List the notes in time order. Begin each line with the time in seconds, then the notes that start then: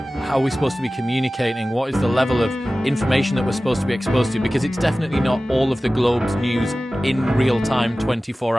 0.07 D3 F#5
0.14 D2 D3 G3 A#3 D4 G4
0.50 D2 D3 F#3 A3 D4 F#4 A5
0.57 D#3 G5
0.66 F#3 A5
0.86 G5
1.93 G1 G2 D3 G3 B3 G4
2.12 B3
2.29 D2 D3 G3 B3 G4
2.65 G1 G2 D3 G3 A3 B3 G4
3.00 G1 G2 E3 G3 C4 G4
3.36 G1 G2 E3 G3 C4 G4
3.53 A3
3.62 G3
3.71 G1 G2 E3 F#3 G3 C4 G4
3.81 G3
4.06 A1 A2 C3 A3 B3 E4
4.26 A3
4.41 E1 E2 C3 A3 B3 E4
4.60 F#3
4.77 A1 A2 C3 A3 B3 E4
4.96 E3
5.12 D2 D3 G3 B3 G4
5.32 A3
5.48 D2 D3 F#3 A3 F#4
5.84 A1 A2 D3 F#3 A3 F#4
6.03 F1
6.07 E2
6.11 F2
6.16 F#2
6.20 G1 G2 D3 G3 B3 E4
6.37 B3
6.55 D2 D3 G3 B3 E4
6.91 G1 G2 D3 G3 B3 E4
7.10 G1
7.14 F#1 G1
7.22 G#1 A3
7.27 A1 A2 C#3 E3 A3 E4
7.62 E1 E2 C#3 E3 A3 E4
7.97 A1 A2 C#3 E3 A3 E4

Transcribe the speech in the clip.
How are we supposed to be communicating? What is the level of information that we're supposed to be exposed to? Because it's definitely not all of the globe's news in real time, 24